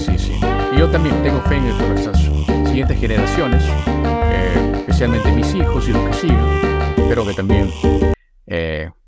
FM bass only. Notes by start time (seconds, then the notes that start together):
0.08 G1
0.77 D2
1.11 D2
1.46 G1
2.14 D2
2.48 D2
2.83 G1
3.52 D2
3.87 D2
4.22 G1
4.91 D2
5.25 D2
5.60 G1
6.29 D2
6.63 D2
6.98 G1
7.50 G1
7.85 G1
8.02 G1